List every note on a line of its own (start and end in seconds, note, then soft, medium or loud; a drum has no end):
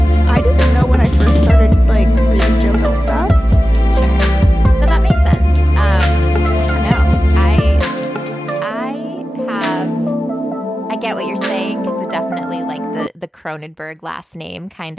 0.00 0.35 D2 loud
0.00 3.26 D3 medium
0.00 1.46 F3 medium
0.00 5.06 A3 medium
0.00 1.45 C4 medium
0.00 1.46 F4 medium
0.00 0.33 F5 loud
0.14 closed hi-hat medium
0.36 0.80 D2 loud
0.36 0.58 D5 medium
0.36 kick medium
0.36 closed hi-hat medium
0.59 1.23 C5 medium
0.59 clap loud
0.59 closed hi-hat medium
0.65 closed hi-hat medium
0.71 closed hi-hat medium
0.76 closed hi-hat medium
0.82 1.03 D2 loud
0.82 kick loud
0.82 closed hi-hat medium
0.94 cross-stick medium
1.04 1.48 D2 loud
1.04 kick medium
1.04 snare medium
1.04 closed hi-hat medium
1.13 snare medium
1.20 snare medium
1.27 1.48 D5 medium
1.27 snare medium
1.27 closed hi-hat medium
1.34 snare loud
1.34 closed hi-hat medium
1.42 snare loud
1.42 closed hi-hat soft
1.49 1.71 C2 loud
1.49 3.28 A#3 medium
1.49 5.07 C4 medium
1.49 3.28 E4 medium
1.49 2.13 E5 loud
1.49 kick loud
1.49 closed hi-hat medium
1.72 3.26 A#1 loud
1.72 kick loud
1.72 closed hi-hat medium
1.94 closed hi-hat medium
2.17 2.39 C5 medium
2.17 closed hi-hat medium
2.40 2.82 E5 medium
2.40 clap loud
2.40 closed hi-hat medium
2.62 closed hi-hat medium
2.74 cross-stick medium
2.85 3.06 D5 medium
2.85 closed hi-hat medium
3.07 3.29 E5 medium
3.07 closed hi-hat medium
3.30 3.51 A1 loud
3.30 5.08 E3 medium
3.30 5.08 G3 medium
3.30 5.08 G4 medium
3.30 3.93 E5 loud
3.30 kick loud
3.30 closed hi-hat medium
3.52 3.99 A1 loud
3.52 kick loud
3.52 closed hi-hat medium
3.75 closed hi-hat medium
3.97 4.40 C2 loud
3.97 4.19 C5 medium
3.97 closed hi-hat medium
4.19 4.62 D5 medium
4.19 clap loud
4.19 closed hi-hat medium
4.42 4.64 A1 loud
4.42 kick loud
4.42 closed hi-hat medium
4.65 5.08 A1 loud
4.65 4.87 C5 medium
4.65 kick loud
4.65 closed hi-hat medium
4.88 5.09 E5 medium
4.88 closed hi-hat medium
5.10 5.32 D2 loud
5.10 8.67 D3 medium
5.10 8.67 F3 medium
5.10 8.67 A3 medium
5.10 8.67 C4 medium
5.10 8.67 F4 medium
5.10 5.74 F5 loud
5.10 kick loud
5.10 closed hi-hat medium
5.33 6.87 D2 loud
5.33 kick loud
5.33 closed hi-hat medium
5.55 closed hi-hat medium
5.78 5.99 D5 medium
5.78 closed hi-hat medium
6.00 6.43 F5 medium
6.00 clap loud
6.00 closed hi-hat medium
6.23 closed hi-hat medium
6.35 cross-stick medium
6.45 6.67 E5 medium
6.45 closed hi-hat medium
6.68 6.90 F5 medium
6.68 closed hi-hat medium
6.91 7.12 D2 loud
6.91 7.55 F5 loud
6.91 kick loud
6.91 closed hi-hat medium
7.13 7.57 D2 loud
7.13 kick loud
7.13 closed hi-hat medium
7.36 closed hi-hat medium
7.58 7.80 D2 loud
7.58 7.80 D5 medium
7.58 kick loud
7.58 closed hi-hat medium
7.81 8.44 C5 medium
7.81 clap loud
7.81 closed hi-hat medium
7.87 closed hi-hat medium
7.92 closed hi-hat medium
7.98 closed hi-hat medium
8.03 closed hi-hat medium
8.16 cross-stick medium
8.26 closed hi-hat medium
8.48 8.70 D5 medium
8.48 closed hi-hat medium
8.56 closed hi-hat medium
8.64 closed hi-hat soft
8.71 10.50 E3 medium
8.71 10.50 A#3 medium
8.71 13.07 C4 medium
8.71 10.50 D4 medium
8.71 13.07 A4 medium
8.71 9.35 E5 loud
9.39 9.60 C5 medium
9.61 10.04 E5 medium
9.61 clap loud
10.07 10.28 D5 medium
10.29 10.50 E5 medium
10.52 12.30 G3 medium
10.52 12.30 A3 medium
10.52 12.30 E4 medium
10.52 11.15 E5 loud
11.19 11.40 C5 medium
11.41 11.84 D5 medium
11.41 clap loud
11.87 12.08 C5 medium
12.09 12.31 E5 medium
12.32 13.07 F3 medium
12.32 13.07 A3 medium
12.32 13.07 D4 medium
12.32 12.96 F5 loud
13.00 13.07 D5 medium